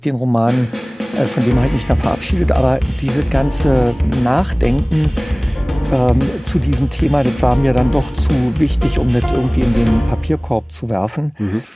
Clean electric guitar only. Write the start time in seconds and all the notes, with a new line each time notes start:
1.51 D4 F4 A#4
3.34 D4 F4 A#4
3.60 D4 F4 A#4
5.55 D4 F4 C5
5.68 D4 F4 A#4
7.52 D4 F4 A#4
7.78 D4 F4 A#4
9.74 D4 F4 C5
9.86 D4 F4 A#4